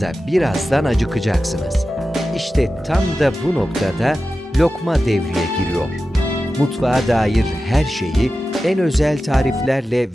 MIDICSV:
0, 0, Header, 1, 7, 480
1, 0, Start_track
1, 0, Tempo, 798935
1, 1772, Time_signature, 4, 2, 24, 8
1, 5807, End_track
2, 0, Start_track
2, 0, Title_t, "Vibraphone"
2, 0, Program_c, 0, 11
2, 5581, Note_on_c, 0, 77, 84
2, 5612, Note_on_c, 0, 78, 104
2, 5614, Note_off_c, 0, 77, 0
2, 5807, Note_off_c, 0, 78, 0
2, 5807, End_track
3, 0, Start_track
3, 0, Title_t, "Violin section"
3, 0, Program_c, 1, 48
3, 1768, Note_on_c, 1, 64, 110
3, 1768, Note_on_c, 1, 76, 122
3, 1962, Note_off_c, 1, 64, 0
3, 1962, Note_off_c, 1, 76, 0
3, 2008, Note_on_c, 1, 65, 79
3, 2011, Note_on_c, 1, 77, 84
3, 2202, Note_off_c, 1, 65, 0
3, 2204, Note_off_c, 1, 77, 0
3, 2240, Note_on_c, 1, 65, 83
3, 2247, Note_on_c, 1, 77, 91
3, 2437, Note_off_c, 1, 65, 0
3, 2441, Note_off_c, 1, 77, 0
3, 2486, Note_on_c, 1, 67, 83
3, 2488, Note_on_c, 1, 79, 94
3, 2681, Note_off_c, 1, 67, 0
3, 2682, Note_off_c, 1, 79, 0
3, 2729, Note_on_c, 1, 69, 85
3, 2730, Note_on_c, 1, 81, 94
3, 2923, Note_off_c, 1, 69, 0
3, 2923, Note_off_c, 1, 81, 0
3, 2976, Note_on_c, 1, 67, 90
3, 2978, Note_on_c, 1, 79, 96
3, 3167, Note_off_c, 1, 67, 0
3, 3168, Note_off_c, 1, 79, 0
3, 3203, Note_on_c, 1, 81, 121
3, 3204, Note_on_c, 1, 69, 118
3, 3564, Note_off_c, 1, 81, 0
3, 3565, Note_off_c, 1, 69, 0
3, 3692, Note_on_c, 1, 64, 122
3, 3692, Note_on_c, 1, 76, 126
3, 3884, Note_off_c, 1, 64, 0
3, 3884, Note_off_c, 1, 76, 0
3, 3935, Note_on_c, 1, 65, 92
3, 3937, Note_on_c, 1, 77, 96
3, 4126, Note_off_c, 1, 65, 0
3, 4127, Note_off_c, 1, 77, 0
3, 4170, Note_on_c, 1, 65, 85
3, 4175, Note_on_c, 1, 77, 97
3, 4363, Note_off_c, 1, 65, 0
3, 4366, Note_off_c, 1, 77, 0
3, 4413, Note_on_c, 1, 67, 95
3, 4416, Note_on_c, 1, 79, 109
3, 4605, Note_off_c, 1, 67, 0
3, 4607, Note_off_c, 1, 79, 0
3, 4654, Note_on_c, 1, 69, 86
3, 4655, Note_on_c, 1, 81, 98
3, 4846, Note_off_c, 1, 69, 0
3, 4846, Note_off_c, 1, 81, 0
3, 4892, Note_on_c, 1, 77, 89
3, 4894, Note_on_c, 1, 65, 84
3, 5348, Note_off_c, 1, 77, 0
3, 5349, Note_off_c, 1, 65, 0
3, 5603, Note_on_c, 1, 71, 92
3, 5606, Note_on_c, 1, 83, 103
3, 5807, Note_off_c, 1, 71, 0
3, 5807, Note_off_c, 1, 83, 0
3, 5807, End_track
4, 0, Start_track
4, 0, Title_t, "Vibraphone"
4, 0, Program_c, 2, 11
4, 90, Note_on_c, 2, 76, 67
4, 261, Note_on_c, 2, 79, 51
4, 1391, Note_off_c, 2, 76, 0
4, 1512, Note_off_c, 2, 79, 0
4, 2250, Note_on_c, 2, 67, 62
4, 3200, Note_on_c, 2, 65, 74
4, 3552, Note_off_c, 2, 67, 0
4, 3684, Note_on_c, 2, 60, 51
4, 4506, Note_off_c, 2, 65, 0
4, 4988, Note_off_c, 2, 60, 0
4, 5807, End_track
5, 0, Start_track
5, 0, Title_t, "Tine electric piano"
5, 0, Program_c, 3, 4
5, 0, Control_c, 3, 64, 127
5, 0, Note_on_c, 3, 52, 60
5, 0, Note_on_c, 3, 55, 50
5, 0, Note_on_c, 3, 57, 60
5, 327, Note_on_c, 3, 67, 83
5, 483, Note_on_c, 3, 69, 87
5, 494, Note_off_c, 3, 67, 0
5, 543, Note_off_c, 3, 52, 0
5, 544, Note_off_c, 3, 55, 0
5, 547, Note_off_c, 3, 57, 0
5, 644, Note_on_c, 3, 71, 94
5, 651, Note_off_c, 3, 69, 0
5, 796, Note_off_c, 3, 71, 0
5, 809, Note_on_c, 3, 72, 100
5, 881, Note_off_c, 3, 72, 0
5, 967, Note_on_c, 3, 74, 92
5, 1118, Note_off_c, 3, 74, 0
5, 1133, Note_on_c, 3, 76, 107
5, 1283, Note_off_c, 3, 76, 0
5, 1290, Note_on_c, 3, 76, 87
5, 1747, Note_off_c, 3, 76, 0
5, 1756, Note_on_c, 3, 57, 72
5, 1765, Note_on_c, 3, 60, 70
5, 1773, Note_on_c, 3, 65, 68
5, 1778, Control_c, 3, 64, 0
5, 1778, Note_on_c, 3, 67, 78
5, 1875, Control_c, 3, 64, 127
5, 2653, Note_off_c, 3, 57, 0
5, 2658, Note_off_c, 3, 60, 0
5, 2661, Note_off_c, 3, 65, 0
5, 2664, Note_off_c, 3, 67, 0
5, 2963, Note_on_c, 3, 57, 96
5, 2971, Note_on_c, 3, 60, 84
5, 2978, Note_on_c, 3, 64, 79
5, 2984, Note_on_c, 3, 67, 96
5, 3634, Note_off_c, 3, 57, 0
5, 3638, Note_off_c, 3, 60, 0
5, 3642, Note_off_c, 3, 64, 0
5, 3645, Note_off_c, 3, 67, 0
5, 3682, Note_on_c, 3, 55, 80
5, 3689, Note_on_c, 3, 60, 85
5, 3700, Note_on_c, 3, 65, 92
5, 3705, Note_on_c, 3, 67, 103
5, 3722, Note_on_c, 3, 57, 91
5, 3733, Note_off_c, 3, 55, 0
5, 4579, Note_off_c, 3, 60, 0
5, 4584, Note_off_c, 3, 65, 0
5, 4587, Note_off_c, 3, 67, 0
5, 4596, Note_off_c, 3, 57, 0
5, 4879, Note_on_c, 3, 57, 91
5, 4886, Note_on_c, 3, 60, 87
5, 4894, Note_on_c, 3, 65, 82
5, 4899, Note_on_c, 3, 67, 98
5, 5552, Note_off_c, 3, 57, 0
5, 5555, Note_off_c, 3, 60, 0
5, 5559, Note_off_c, 3, 65, 0
5, 5562, Note_off_c, 3, 67, 0
5, 5594, Note_on_c, 3, 57, 80
5, 5602, Note_on_c, 3, 61, 74
5, 5608, Note_on_c, 3, 64, 71
5, 5618, Note_on_c, 3, 68, 87
5, 5620, Control_c, 3, 64, 0
5, 5720, Control_c, 3, 64, 127
5, 5807, Note_off_c, 3, 57, 0
5, 5807, Note_off_c, 3, 61, 0
5, 5807, Note_off_c, 3, 64, 0
5, 5807, Note_off_c, 3, 68, 0
5, 5807, End_track
6, 0, Start_track
6, 0, Title_t, "Picked electric bass"
6, 0, Program_c, 4, 34
6, 227, Note_on_c, 4, 33, 80
6, 316, Note_off_c, 4, 33, 0
6, 324, Note_on_c, 4, 29, 88
6, 537, Note_off_c, 4, 29, 0
6, 567, Note_on_c, 4, 33, 78
6, 690, Note_off_c, 4, 33, 0
6, 805, Note_on_c, 4, 33, 102
6, 929, Note_off_c, 4, 33, 0
6, 944, Note_on_c, 4, 29, 85
6, 1035, Note_off_c, 4, 29, 0
6, 1186, Note_on_c, 4, 33, 97
6, 1276, Note_off_c, 4, 33, 0
6, 1291, Note_on_c, 4, 33, 81
6, 1413, Note_off_c, 4, 33, 0
6, 1531, Note_on_c, 4, 29, 91
6, 1653, Note_off_c, 4, 29, 0
6, 1668, Note_on_c, 4, 31, 86
6, 1757, Note_off_c, 4, 31, 0
6, 1769, Note_on_c, 4, 29, 111
6, 1981, Note_off_c, 4, 29, 0
6, 2155, Note_on_c, 4, 33, 82
6, 2242, Note_off_c, 4, 33, 0
6, 2258, Note_on_c, 4, 33, 94
6, 2466, Note_off_c, 4, 33, 0
6, 2491, Note_on_c, 4, 29, 81
6, 2614, Note_off_c, 4, 29, 0
6, 3353, Note_on_c, 4, 31, 92
6, 3452, Note_off_c, 4, 31, 0
6, 3455, Note_on_c, 4, 30, 84
6, 3665, Note_off_c, 4, 30, 0
6, 3694, Note_on_c, 4, 29, 107
6, 3903, Note_off_c, 4, 29, 0
6, 4075, Note_on_c, 4, 33, 84
6, 4162, Note_off_c, 4, 33, 0
6, 4173, Note_on_c, 4, 29, 91
6, 4383, Note_off_c, 4, 29, 0
6, 4417, Note_on_c, 4, 33, 93
6, 4537, Note_off_c, 4, 33, 0
6, 5614, Note_on_c, 4, 30, 104
6, 5807, Note_off_c, 4, 30, 0
6, 5807, End_track
7, 0, Start_track
7, 0, Title_t, "Drums"
7, 84, Note_on_c, 9, 42, 74
7, 144, Note_off_c, 9, 42, 0
7, 328, Note_on_c, 9, 39, 82
7, 328, Note_on_c, 9, 42, 106
7, 334, Note_on_c, 9, 38, 123
7, 388, Note_off_c, 9, 39, 0
7, 388, Note_off_c, 9, 42, 0
7, 394, Note_off_c, 9, 38, 0
7, 563, Note_on_c, 9, 42, 76
7, 567, Note_on_c, 9, 36, 96
7, 623, Note_off_c, 9, 42, 0
7, 627, Note_off_c, 9, 36, 0
7, 805, Note_on_c, 9, 42, 96
7, 806, Note_on_c, 9, 36, 91
7, 865, Note_off_c, 9, 42, 0
7, 866, Note_off_c, 9, 36, 0
7, 950, Note_on_c, 9, 42, 50
7, 1010, Note_off_c, 9, 42, 0
7, 1049, Note_on_c, 9, 42, 73
7, 1050, Note_on_c, 9, 36, 95
7, 1109, Note_off_c, 9, 42, 0
7, 1110, Note_off_c, 9, 36, 0
7, 1288, Note_on_c, 9, 42, 91
7, 1292, Note_on_c, 9, 39, 73
7, 1296, Note_on_c, 9, 38, 106
7, 1348, Note_off_c, 9, 42, 0
7, 1352, Note_off_c, 9, 39, 0
7, 1356, Note_off_c, 9, 38, 0
7, 1530, Note_on_c, 9, 42, 69
7, 1533, Note_on_c, 9, 36, 91
7, 1590, Note_off_c, 9, 42, 0
7, 1593, Note_off_c, 9, 36, 0
7, 1768, Note_on_c, 9, 49, 91
7, 1771, Note_on_c, 9, 36, 104
7, 1828, Note_off_c, 9, 49, 0
7, 1831, Note_off_c, 9, 36, 0
7, 2008, Note_on_c, 9, 42, 80
7, 2068, Note_off_c, 9, 42, 0
7, 2252, Note_on_c, 9, 42, 106
7, 2254, Note_on_c, 9, 39, 86
7, 2258, Note_on_c, 9, 38, 124
7, 2312, Note_off_c, 9, 42, 0
7, 2314, Note_off_c, 9, 39, 0
7, 2318, Note_off_c, 9, 38, 0
7, 2491, Note_on_c, 9, 42, 74
7, 2551, Note_off_c, 9, 42, 0
7, 2730, Note_on_c, 9, 42, 98
7, 2731, Note_on_c, 9, 36, 88
7, 2790, Note_off_c, 9, 42, 0
7, 2791, Note_off_c, 9, 36, 0
7, 2974, Note_on_c, 9, 42, 80
7, 2976, Note_on_c, 9, 36, 95
7, 2977, Note_on_c, 9, 38, 37
7, 3034, Note_off_c, 9, 42, 0
7, 3036, Note_off_c, 9, 36, 0
7, 3037, Note_off_c, 9, 38, 0
7, 3208, Note_on_c, 9, 39, 71
7, 3213, Note_on_c, 9, 42, 86
7, 3221, Note_on_c, 9, 38, 116
7, 3268, Note_off_c, 9, 39, 0
7, 3273, Note_off_c, 9, 42, 0
7, 3281, Note_off_c, 9, 38, 0
7, 3452, Note_on_c, 9, 42, 72
7, 3512, Note_off_c, 9, 42, 0
7, 3595, Note_on_c, 9, 42, 50
7, 3655, Note_off_c, 9, 42, 0
7, 3695, Note_on_c, 9, 36, 99
7, 3695, Note_on_c, 9, 42, 75
7, 3755, Note_off_c, 9, 36, 0
7, 3755, Note_off_c, 9, 42, 0
7, 3933, Note_on_c, 9, 42, 78
7, 3993, Note_off_c, 9, 42, 0
7, 4167, Note_on_c, 9, 39, 82
7, 4178, Note_on_c, 9, 42, 102
7, 4184, Note_on_c, 9, 38, 126
7, 4227, Note_off_c, 9, 39, 0
7, 4238, Note_off_c, 9, 42, 0
7, 4244, Note_off_c, 9, 38, 0
7, 4414, Note_on_c, 9, 42, 73
7, 4415, Note_on_c, 9, 36, 87
7, 4475, Note_off_c, 9, 36, 0
7, 4475, Note_off_c, 9, 42, 0
7, 4653, Note_on_c, 9, 36, 98
7, 4655, Note_on_c, 9, 42, 103
7, 4713, Note_off_c, 9, 36, 0
7, 4715, Note_off_c, 9, 42, 0
7, 4894, Note_on_c, 9, 42, 84
7, 4895, Note_on_c, 9, 36, 96
7, 4897, Note_on_c, 9, 38, 37
7, 4954, Note_off_c, 9, 42, 0
7, 4955, Note_off_c, 9, 36, 0
7, 4957, Note_off_c, 9, 38, 0
7, 5127, Note_on_c, 9, 39, 67
7, 5129, Note_on_c, 9, 42, 87
7, 5137, Note_on_c, 9, 38, 116
7, 5187, Note_off_c, 9, 39, 0
7, 5189, Note_off_c, 9, 42, 0
7, 5197, Note_off_c, 9, 38, 0
7, 5372, Note_on_c, 9, 42, 64
7, 5374, Note_on_c, 9, 36, 97
7, 5432, Note_off_c, 9, 42, 0
7, 5434, Note_off_c, 9, 36, 0
7, 5515, Note_on_c, 9, 42, 56
7, 5575, Note_off_c, 9, 42, 0
7, 5612, Note_on_c, 9, 36, 106
7, 5612, Note_on_c, 9, 42, 70
7, 5672, Note_off_c, 9, 36, 0
7, 5672, Note_off_c, 9, 42, 0
7, 5807, End_track
0, 0, End_of_file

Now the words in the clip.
da birazdan acıkacaksınız. İşte tam da bu noktada lokma devreye giriyor. Mutfağa dair her şeyi en özel tariflerle